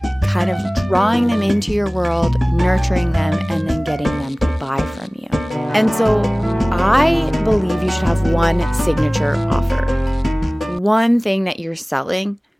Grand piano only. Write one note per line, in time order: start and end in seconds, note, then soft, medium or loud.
0.04 0.22 F#5 medium
0.22 0.40 D5 medium
0.40 0.52 E5 medium
0.53 0.64 F#5 medium
0.65 0.77 E5 medium
0.77 0.94 D5 medium
0.95 1.13 B4 medium
1.13 1.65 E3 medium
1.13 1.65 A#3 medium
1.13 1.66 D4 medium
1.13 1.31 A#4 medium
1.31 1.42 D5 loud
2.23 2.40 A#5 medium
2.41 2.59 G#5 medium
2.59 3.11 F#3 medium
2.59 3.11 A3 medium
2.59 3.11 D4 medium
2.59 2.77 A5 loud
2.77 2.95 G5 medium
2.96 3.14 F#5 medium
3.14 3.32 E5 medium
3.33 3.50 D5 medium
3.51 3.68 C5 medium
3.69 3.86 E5 medium
3.87 4.05 F5 medium
4.05 4.17 A4 loud
4.05 4.17 C5 loud
4.05 4.17 D5 loud
4.41 4.53 A4 loud
4.41 4.53 C5 loud
4.41 4.53 D5 medium
4.78 4.90 A4 loud
4.78 4.90 C5 medium
4.78 4.90 D5 medium
5.33 5.45 A4 loud
5.33 5.45 C5 medium
5.33 5.45 D5 loud
5.69 5.84 B2 medium
5.69 5.84 B3 medium
5.69 5.85 B4 medium
5.87 6.02 D3 medium
5.87 6.03 D4 medium
5.87 6.03 D5 medium
6.06 6.36 C4 medium
6.06 6.36 C5 medium
6.06 6.36 C6 medium
6.42 6.72 E3 medium
6.42 6.72 E4 medium
6.42 6.72 E5 medium
6.79 6.94 C4 medium
6.79 6.94 C5 medium
6.79 6.94 C6 medium
6.97 7.27 C3 medium
6.97 7.27 C4 medium
6.97 7.27 C5 medium
7.33 7.63 D#3 medium
7.33 7.63 D#4 medium
7.33 7.63 D#5 medium
7.70 7.85 D4 medium
7.70 7.85 D5 medium
7.70 7.85 D6 medium
7.88 8.18 F#3 medium
7.88 8.18 F#4 medium
7.88 8.18 F#5 medium
8.25 8.54 F#3 medium
8.25 8.54 F#4 medium
8.25 8.55 F#5 medium
8.61 8.76 B2 medium
8.61 8.76 B3 medium
8.61 8.76 B4 medium
8.79 8.94 D3 medium
8.79 8.94 D4 medium
8.79 8.94 D5 medium
8.97 9.27 C4 medium
8.97 9.27 C5 medium
8.97 9.27 C6 medium
9.33 9.63 E3 medium
9.33 9.64 E4 medium
9.33 9.64 E5 medium
9.70 9.85 C4 medium
9.70 9.85 C5 medium
9.70 9.85 C6 medium
9.88 10.18 C3 medium
9.88 10.18 C4 medium
9.88 10.18 C5 medium
10.24 10.54 D#3 medium
10.24 10.54 D#4 medium
10.24 10.55 D#5 medium
10.61 10.76 D4 medium
10.61 10.76 D5 medium
10.61 10.76 D6 medium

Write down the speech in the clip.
kind of drawing them into your world, nurturing them, and then getting them to buy from you. And so I believe you should have one signature offer, one thing that you're selling